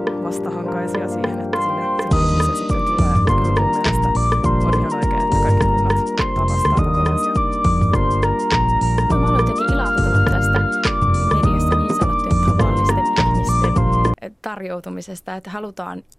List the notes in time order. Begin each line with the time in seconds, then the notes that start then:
Already playing: A#2 F3 G3 D4 F4 G4 A#4
0.07 cross-stick
0.63 G2 G3 A#3 D4 F4 C5
0.68 A#4
0.95 D5, cross-stick
1.12 F5
1.24 G5, cross-stick
1.53 F5 C6, cross-stick
1.70 G5
1.82 G5
1.99 cross-stick
2.09 D#2 G3 A#3 D4 D#4, kick, crash, shaker
2.13 A#4 D#6
2.28 shaker
2.40 cross-stick, shaker
2.57 shaker
2.69 D6, kick, shaker
2.87 shaker
2.99 F2, kick, open hi-hat
3.15 mid tom, shaker
3.25 G1 G3 A#3 D4 F4 C6, kick, cross-stick, shaker
3.30 A#4
3.45 shaker
3.57 A#5, cross-stick, shaker
3.73 shaker
3.86 A#1, kick, cross-stick, clap, shaker
4.03 shaker
4.15 A#1 D6, open hi-hat
4.32 cross-stick, shaker
4.43 A#1 G3 A#3 D4 F4 A#4 C6, kick, shaker
4.61 shaker
4.73 cross-stick, shaker
4.90 A#5, shaker
5.02 kick, shaker
5.20 shaker
5.29 G1 G3 A#3 D4 F4, kick, open hi-hat
5.34 A4
5.41 A#4
5.48 mid tom, shaker
5.60 G1, kick, cross-stick, shaker
5.78 shaker
5.90 cross-stick, shaker
6.06 shaker
6.19 C6, kick, cross-stick, clap, shaker
6.36 F1, shaker
6.48 C6, open hi-hat
6.65 D2, cross-stick, shaker
6.75 D#2 G3 A#3 D4 D#4 D#6, kick, shaker
6.80 A4
6.86 A#4
6.94 shaker
7.06 cross-stick, shaker
7.23 shaker
7.35 D6, kick, shaker
7.53 shaker
7.64 F2, kick, open hi-hat
7.81 mid tom, shaker
7.91 G1 G3 A#3 D4 F4 C6, kick, cross-stick, shaker
7.96 A#4
8.11 shaker
8.23 A#5, cross-stick, shaker
8.40 shaker
8.52 A#1 A#5, kick, cross-stick, clap, shaker
8.69 shaker
8.81 A#1 A#5, open hi-hat
8.98 cross-stick, shaker
9.09 A#1 G3 A#3 D4 F4 A#4 D6, kick, shaker
9.27 shaker
9.39 cross-stick, shaker
9.56 F6, shaker
9.68 kick, shaker
9.86 shaker
9.95 G1 G3 A#3 D4 F4, kick, open hi-hat, shaker
10.00 A4
10.07 A#4
10.14 mid tom, shaker
10.26 G1, kick, cross-stick, shaker
10.44 shaker
10.56 cross-stick
10.72 shaker
10.85 D6, kick, cross-stick, clap, shaker
11.02 F1, mid tom, shaker
11.14 open hi-hat, shaker
11.31 D2, cross-stick, shaker
11.41 D#2 F3 A#3 D4 D#4 D#6, kick, low conga, shaker
11.46 G3 A#4
11.60 shaker
11.72 cross-stick, high bongo, shaker
11.89 low bongo, shaker
12.01 D6, kick, high bongo, low conga, shaker
12.19 shaker
12.31 F2, kick, open hi-hat
12.47 mid tom, low bongo, shaker
12.57 G1 G3 A#3 D4 F4 C6, kick, cross-stick, low conga, shaker
12.62 A4
12.69 A#4
12.77 shaker
12.89 A#5, cross-stick, low bongo, shaker
13.06 shaker
13.18 A#1, kick, cross-stick, clap, high bongo, shaker
13.35 shaker
13.47 A#1 D6, open hi-hat
13.64 cross-stick, shaker
13.75 A#1 G3 A#3 D4 F4 A#4 C6, kick, low conga, shaker
13.93 shaker
14.05 cross-stick, high bongo, shaker